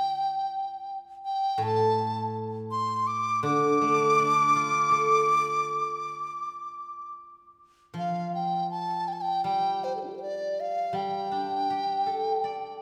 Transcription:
Already playing: G5
1.25 G5
1.58 A2
1.63 A5
2.71 C6
3.07 D6
3.43 D3 D6
3.81 A3
4.19 D4
4.56 F4
4.91 A4
7.94 F3
7.98 F5
8.35 G5
8.71 A5
9.08 G5
9.13 A5
9.21 G5
9.44 G3 G5
9.84 C5
9.96 A4
10.01 D4 C5
10.07 F4 G4
10.13 A4 C5
10.22 D5
10.60 F5
10.93 G3 G5
11.31 D4
11.70 G4
12.06 A4
12.44 D5

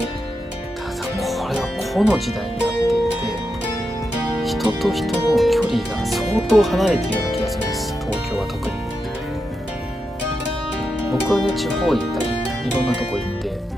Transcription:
0.00 F2 D4
0.52 F3
0.78 D4
1.03 F2 F3 A3 C4 A4
1.54 G2 G4
1.81 A2
2.07 A#2 F4
2.59 F3 A#4
3.11 F2 A#4
3.37 A#3
3.61 F3 A4
4.12 D#3 A#3 D#4 G4
4.64 A#3 G4
5.13 A#2 A#4
5.62 A#3 G4
5.85 G4
6.12 F2 F4
6.50 D#4
6.64 F3
6.87 F4
7.04 G4
7.12 C3 A4
7.37 A3
7.61 G2 A4
7.88 A2
8.12 A#2 A#4
8.64 F3
8.91 D4
9.15 F2
9.68 F3
10.20 D#3 D#4
10.40 D4
10.45 D#4
10.72 G3 A#3
10.99 A#3
11.20 G4
11.49 A#2
11.70 D#4
12.00 A#3
12.20 F4
12.24 A#2
12.45 G4
12.71 F3 F4
12.94 F4

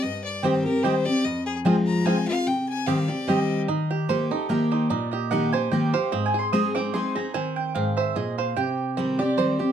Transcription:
0.02 G2 D#5
0.24 D5
0.42 D#3 G3 C4 G4 C5 D#5 G5
0.64 C4 G4 A#4
0.83 D#3 G3 C4 G4 C5 D#5 G5
1.05 C4 G4 D5
1.24 F2 D#5
1.46 G#4
1.65 F3 G#3 C4 F4 G#4 C5 G#5
1.86 A#5
2.05 F3 G#3 C4 F4 G#4 C5 G#5
2.28 C4 F4 F5
2.47 C3 G5
2.68 G#5
2.87 D#3 G3 C4 G4 D#5 F5 G5
3.08 C4 G4 D5
3.27 D#3 G3 C4 G4 D#5 G5
3.68 D#3 D#4
3.91 G4
4.09 D#3 A#3 D#4 G4 C5
4.31 D#4 G4 A4
4.49 D#3 A#3 D#4 G4 A#4
4.71 D#4 C5
4.90 A#2 D#4 D5
5.11 G4 D#5
5.31 D#3 A#3 D#4 G4 F#5
5.53 D#4 G4 C5 G#5
5.71 D#3 A#3 D#4 G4 G5
5.93 D#4 G4 C5 F5
6.12 G#2 C4 D#5
6.26 G#5
6.34 G#4
6.39 C6
6.52 G#3 C4 D#4 G#4 C5 D#6
6.75 C4 D#4 G#4 D6
6.94 G#3 C4 D#4 G#4 C6
7.15 C4 D#4 G#4 A#5
7.34 D#3 C4 G#5
7.56 G5
7.75 G#2 C4 F5
7.97 C5 E5
8.15 A#2 G#4 D#5
8.38 C5 F5
8.56 C3 G4 G5
8.97 D#3 G3 C4 G4
9.19 C4 G4 D5
9.37 D#3 G3 C4 G4 C5
9.59 C4 G4

